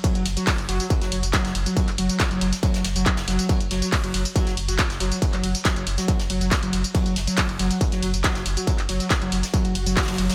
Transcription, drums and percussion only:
0.04 kick, closed hi-hat, ride, tambourine
0.15 closed hi-hat, tambourine
0.25 snare, open hi-hat, ride
0.37 closed hi-hat, tambourine
0.47 kick, snare, clap, closed hi-hat, open hi-hat, tambourine
0.58 closed hi-hat, tambourine
0.69 open hi-hat, ride
0.80 closed hi-hat, tambourine
0.90 kick, closed hi-hat, ride, tambourine
1.01 snare, closed hi-hat, tambourine
1.12 open hi-hat, ride
1.23 closed hi-hat, tambourine
1.33 kick, snare, clap, closed hi-hat, ride, tambourine
1.45 snare, closed hi-hat, tambourine
1.55 open hi-hat, ride
1.66 closed hi-hat, tambourine
1.77 kick, closed hi-hat, ride, tambourine
1.88 clap, closed hi-hat, ride, tambourine
1.98 open hi-hat, ride
2.09 closed hi-hat, tambourine
2.20 kick, snare, clap, closed hi-hat, ride, tambourine
2.31 closed hi-hat, tambourine
2.41 open hi-hat, ride
2.53 snare, closed hi-hat, tambourine
2.63 kick, closed hi-hat, ride, tambourine
2.74 snare, closed hi-hat, tambourine
2.84 snare, open hi-hat, ride
2.95 snare, closed hi-hat, tambourine
3.06 kick, clap, open hi-hat, ride, tambourine
3.17 snare, closed hi-hat, ride, tambourine
3.28 snare, open hi-hat, ride
3.39 closed hi-hat, ride, tambourine
3.49 kick, closed hi-hat, ride, tambourine
3.60 closed hi-hat, tambourine
3.71 snare, open hi-hat, ride
3.82 closed hi-hat, tambourine
3.92 kick, snare, clap, closed hi-hat, open hi-hat, tambourine
4.04 closed hi-hat, tambourine
4.14 open hi-hat, ride
4.25 closed hi-hat, tambourine
4.36 kick, closed hi-hat, ride, tambourine
4.47 snare, closed hi-hat, tambourine
4.57 open hi-hat, ride
4.68 closed hi-hat, tambourine
4.79 kick, snare, clap, closed hi-hat, ride, tambourine
4.90 snare, closed hi-hat, tambourine
5.00 open hi-hat, ride
5.12 closed hi-hat, tambourine
5.22 kick, closed hi-hat, ride, tambourine
5.33 clap, closed hi-hat, ride, tambourine
5.43 open hi-hat, ride
5.55 closed hi-hat, tambourine
5.65 kick, snare, clap, closed hi-hat, ride, tambourine
5.76 closed hi-hat, tambourine
5.87 open hi-hat, ride
5.98 snare, closed hi-hat, tambourine
6.08 kick, closed hi-hat, ride, tambourine
6.19 snare, closed hi-hat, tambourine
6.29 open hi-hat, ride
6.41 closed hi-hat, tambourine
6.51 kick, snare, clap, open hi-hat, ride, tambourine
6.63 closed hi-hat, tambourine
6.73 open hi-hat, ride
6.84 closed hi-hat, tambourine
6.95 kick, closed hi-hat, ride, tambourine
7.06 closed hi-hat, tambourine
7.16 snare, open hi-hat, ride
7.27 closed hi-hat, tambourine
7.37 kick, snare, clap, closed hi-hat, open hi-hat, tambourine
7.49 closed hi-hat, tambourine
7.59 open hi-hat, ride
7.71 closed hi-hat, tambourine
7.81 kick, closed hi-hat, ride, tambourine
7.92 snare, closed hi-hat, tambourine
8.03 open hi-hat, ride
8.14 closed hi-hat, tambourine
8.24 kick, snare, clap, closed hi-hat, ride, tambourine
8.35 snare, closed hi-hat, tambourine
8.45 open hi-hat, ride
8.57 closed hi-hat, tambourine
8.67 kick, closed hi-hat, ride, tambourine
8.79 clap, closed hi-hat, ride, tambourine
8.89 open hi-hat, ride
9.00 closed hi-hat, tambourine
9.10 kick, snare, clap, closed hi-hat, ride, tambourine
9.22 closed hi-hat, tambourine
9.32 open hi-hat, ride
9.43 snare, closed hi-hat, tambourine
9.54 kick, closed hi-hat, ride, tambourine
9.65 closed hi-hat, tambourine
9.75 open hi-hat, ride
9.86 closed hi-hat, tambourine
9.96 kick, snare, clap, open hi-hat, tambourine
10.02 snare, open hi-hat
10.08 snare, closed hi-hat, open hi-hat, tambourine
10.12 snare, open hi-hat
10.18 open hi-hat, ride
10.30 snare, closed hi-hat, ride, tambourine

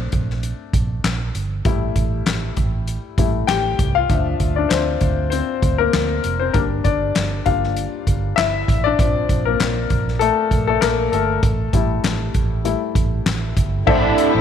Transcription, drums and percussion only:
0.12 kick, closed hi-hat
0.30 snare
0.43 closed hi-hat
0.73 kick, closed hi-hat
1.04 snare, clap, closed hi-hat
1.35 closed hi-hat
1.65 kick, closed hi-hat
1.96 kick, closed hi-hat
2.26 snare, clap, closed hi-hat
2.57 kick, closed hi-hat
2.87 closed hi-hat
3.18 kick, closed hi-hat
3.48 snare, clap, closed hi-hat
3.79 kick, closed hi-hat
4.10 kick, closed hi-hat
4.40 kick, closed hi-hat
4.70 snare, clap, closed hi-hat
5.01 kick, closed hi-hat
5.32 closed hi-hat
5.62 kick, closed hi-hat
5.93 snare, clap, closed hi-hat
6.24 closed hi-hat
6.54 kick, closed hi-hat
6.85 kick, closed hi-hat
7.15 snare, clap, closed hi-hat
7.46 kick, closed hi-hat
7.63 snare
7.76 closed hi-hat
8.07 kick, closed hi-hat
8.38 snare, clap, closed hi-hat
8.68 kick, closed hi-hat
8.99 kick, closed hi-hat
9.29 kick, closed hi-hat
9.60 snare, clap, closed hi-hat
9.90 kick, closed hi-hat
10.08 snare
10.21 closed hi-hat
10.51 kick, closed hi-hat
10.82 snare, clap, closed hi-hat
11.13 closed hi-hat
11.43 kick, closed hi-hat
11.73 kick, closed hi-hat
12.04 snare, clap, closed hi-hat
12.34 kick, closed hi-hat
12.65 closed hi-hat
12.95 kick, closed hi-hat
13.26 snare, clap, closed hi-hat
13.57 kick, closed hi-hat
13.87 kick, crash
14.18 closed hi-hat

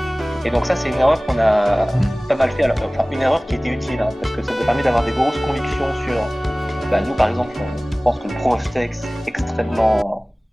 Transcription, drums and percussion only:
0.19 open hi-hat
0.41 closed hi-hat
0.55 kick, closed hi-hat
0.92 closed hi-hat
1.15 closed hi-hat
1.29 kick, cross-stick, closed hi-hat
1.66 closed hi-hat
1.89 closed hi-hat
2.03 kick, closed hi-hat
2.41 closed hi-hat
2.62 closed hi-hat
2.77 kick, cross-stick, closed hi-hat
3.14 open hi-hat
3.36 closed hi-hat
3.50 kick, closed hi-hat
3.87 closed hi-hat
4.10 closed hi-hat
4.24 kick, cross-stick, closed hi-hat
4.60 closed hi-hat
4.84 closed hi-hat
4.97 kick, closed hi-hat
5.35 closed hi-hat
5.56 closed hi-hat
5.71 kick, cross-stick, closed hi-hat
6.08 open hi-hat
6.31 closed hi-hat
6.44 kick, closed hi-hat
6.69 cross-stick
6.81 closed hi-hat
7.04 closed hi-hat
7.18 kick, cross-stick, closed hi-hat
7.54 closed hi-hat
7.78 closed hi-hat
7.92 kick, closed hi-hat
8.29 closed hi-hat
8.51 closed hi-hat
8.64 kick, cross-stick, closed hi-hat
9.02 open hi-hat
9.25 closed hi-hat
9.38 kick, closed hi-hat
9.75 closed hi-hat
9.98 closed hi-hat

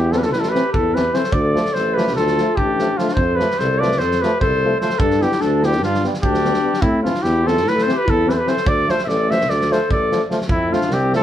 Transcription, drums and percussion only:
0.12 snare
0.22 snare
0.33 snare
0.43 snare
0.55 snare
0.74 kick
0.96 snare
1.14 snare
1.24 snare
1.32 kick
1.56 snare
1.65 snare
1.75 snare
1.98 snare
2.07 snare
2.17 snare
2.27 snare
2.38 snare
2.57 kick
2.79 snare
2.99 snare
3.08 snare
3.17 kick
3.40 snare
3.51 snare
3.59 snare
3.82 snare
3.92 snare
4.00 snare
4.11 snare
4.23 snare
4.41 kick
4.81 snare
4.90 snare
5.00 kick
5.11 snare
5.22 snare
5.32 snare
5.41 snare
5.63 snare
5.72 snare
5.83 snare
5.94 snare
6.04 snare
6.14 snare
6.23 kick
6.34 snare
6.45 snare
6.54 snare
6.74 snare
6.82 kick
7.05 snare
7.14 snare
7.24 snare
7.48 snare
7.57 snare
7.67 snare
7.78 snare
7.89 snare
8.08 kick
8.29 snare
8.47 snare
8.57 snare
8.66 kick
8.89 snare
8.98 snare
9.09 snare
9.31 snare
9.41 snare
9.50 snare
9.61 snare
9.72 snare
9.91 kick
10.12 snare
10.31 snare
10.41 snare
10.49 kick
10.73 snare
10.81 snare
10.91 snare
11.13 snare

